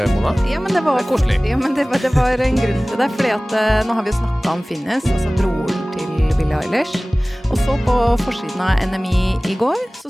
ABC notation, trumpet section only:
X:1
M:4/4
L:1/16
Q:"Swing 16ths" 1/4=96
K:Ebm
V:1 name="Trumpet section"
[GBd]3 z12 z | [ABd]2 z12 z2 | [GBd]3 z12 z | [ABd]3 z12 z |]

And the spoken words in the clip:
Mona. Ja, men det var, Det er koselig. Ja, men det var, det var en grunn til det. Fordi at eh, nå har vi jo snakka om Finnes, altså broren til Billie Eilish. Og så på forsiden av NMI i går, så